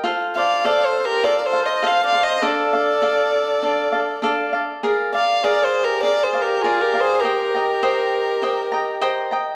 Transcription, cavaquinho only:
\new Staff \with { instrumentName = "Cavaquinho" } { \time 4/4 \key bes \major \tempo 4 = 101 <f' a' c'' f''>8 <a' c'' f''>8 <f' a' c'' f''>4 <f' a' c'' f''>8 <a' c'' f''>8 <f' a' c'' f''>8 <a' c'' f''>8 | <d' a' d'' f''>8 <a' d'' f''>8 <d' a' d'' f''>4 <d' a' d'' f''>8 <a' d'' f''>8 <d' a' d'' f''>8 <a' d'' f''>8 | <aes' bes' d'' f''>8 <bes' d'' f''>8 <aes' bes' d'' f''>4 <aes' bes' d'' f''>8 <bes' d'' f''>8 <aes' bes' d'' f''>8 <bes' d'' f''>8 | <c'' ees'' g'' bes''>8 <ees'' g'' bes''>8 <c'' ees'' g'' bes''>4 <c'' ees'' g'' bes''>8 <ees'' g'' bes''>8 <c'' ees'' g'' bes''>8 <ees'' g'' bes''>8 | }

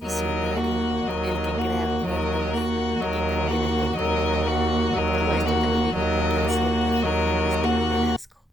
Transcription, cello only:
\new Staff \with { instrumentName = "Cello" } { \clef bass \time 4/4 \key ees \minor \tempo 4 = 61 ees,4 ees,4 ees,4 ees,4 | ees,4 ees,4 ees,4 ees,4 | }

